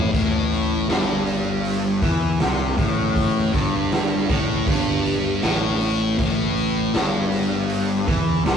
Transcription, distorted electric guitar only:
0.00 0.11 A2 loud
0.12 0.87 A2 loud
0.89 2.01 G2 loud
2.02 2.38 E3 medium
2.40 2.77 C3 loud
2.77 3.52 A2 loud
3.53 4.28 G2 loud
4.29 4.66 A2 loud
4.67 5.42 G2 loud
5.42 6.17 A2 loud
6.18 6.93 A2 loud
6.94 8.07 G2 loud
8.07 8.44 E3 medium
8.45 8.56 C3 loud

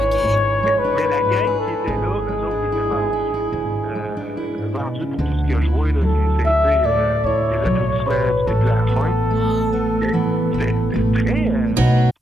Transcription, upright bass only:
0.00 0.19 G#1 medium
0.23 0.60 G#1 medium
1.88 3.49 G#1 medium
3.52 3.90 G#1 medium
5.19 6.79 D2 medium
7.24 7.61 D2 medium
7.65 8.44 B1 medium
8.47 10.08 A1 medium
10.54 10.90 A1 medium
10.96 11.73 A1 medium
11.78 12.11 B1 medium

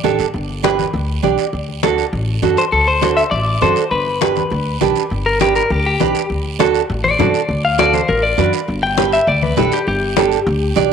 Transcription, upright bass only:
0.04 0.18 A1 medium
0.19 0.33 G1 medium
0.34 0.82 G1 medium
0.94 1.17 D2 loud
1.24 1.35 B1 medium
1.53 2.01 D2 medium
2.13 2.37 A1 loud
2.42 2.54 F#2 medium
2.72 3.20 D2 medium
3.32 3.56 A1 loud
3.62 3.74 F#2 medium
3.91 4.39 G1 medium
4.51 4.75 D2 medium
4.81 4.93 B1 medium
5.11 5.59 G1 medium
5.70 5.94 D2 loud
6.01 6.12 B1 medium
6.30 6.78 D2 medium
6.90 7.13 A1 loud
7.19 7.31 F#2 medium
7.49 7.96 D2 medium
8.09 8.32 A1 loud
8.38 8.50 F#2 medium
8.68 9.16 G1 medium
9.27 9.51 D2 loud
9.57 9.69 B1 medium
9.87 10.35 G1 medium
10.47 10.71 D2 loud
10.76 10.88 B1 medium

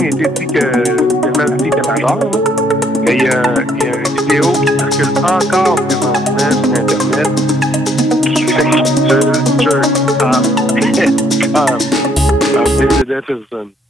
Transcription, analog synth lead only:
0.12 1.61 F#4 loud
1.59 2.23 G#4 loud
2.33 2.97 A4 loud
4.05 5.43 G#4 loud
5.53 6.28 F#4 loud
6.26 6.91 G#4 loud
7.99 9.48 D#4 loud
9.46 10.21 C#4 loud
10.20 10.84 B3 loud
11.92 13.02 G#4 loud

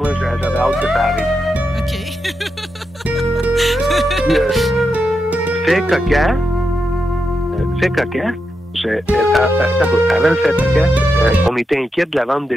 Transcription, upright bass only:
0.04 1.39 F1 medium
1.54 1.89 C2 medium
3.05 4.41 F1 medium
4.56 4.90 C2 medium
6.06 7.42 F1 medium
7.58 7.92 C2 medium
9.09 10.44 F2 medium
10.58 11.26 C2 loud
11.33 11.48 F2 medium

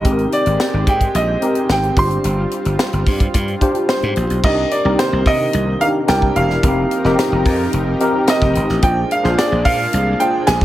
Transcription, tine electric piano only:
0.04 0.94 C4 medium
0.04 0.94 D#4 medium
0.04 0.95 G4 medium
0.04 0.12 G#4 medium
0.12 0.98 A#4 medium
1.42 1.97 C4 medium
1.42 1.97 D#4 medium
1.42 1.96 G4 medium
1.42 1.97 A#4 medium
1.97 2.86 D4 medium
1.97 2.86 F4 medium
1.97 2.87 G4 medium
1.97 2.87 C5 medium
3.61 4.28 D4 medium
3.61 4.29 F4 medium
3.61 4.29 G4 medium
3.61 4.29 C5 loud
4.44 4.77 D4 medium
4.44 4.78 D#4 medium
4.44 4.78 G4 medium
4.44 4.78 A#4 medium
4.84 5.63 C4 medium
4.84 5.63 D#4 medium
4.84 5.63 G4 medium
4.84 5.64 A#4 medium
5.80 6.06 D4 medium
5.80 6.08 D#4 medium
5.80 6.07 G4 medium
5.80 6.07 A#4 medium
6.07 6.53 D4 medium
6.07 6.53 E4 medium
6.07 6.53 G4 medium
6.07 6.53 A#4 medium
6.63 6.97 C4 medium
6.63 6.97 D#4 medium
6.63 6.97 G4 medium
6.63 6.97 A#4 medium
7.05 7.83 C4 medium
7.05 7.83 D#4 medium
7.05 7.83 G4 medium
7.05 7.84 A#4 loud
8.00 8.68 C4 medium
8.00 8.68 D#4 medium
8.00 8.68 G4 medium
8.00 8.68 A#4 loud
8.82 9.16 D4 medium
8.82 9.16 F4 medium
8.82 9.17 G#4 medium
8.82 9.17 C5 medium
9.23 10.02 D4 medium
9.23 10.02 F4 medium
9.23 10.03 G#4 medium
9.23 10.03 C5 medium
10.20 10.64 D4 medium
10.20 10.64 F4 medium
10.20 10.64 G#4 medium
10.20 10.64 C5 medium

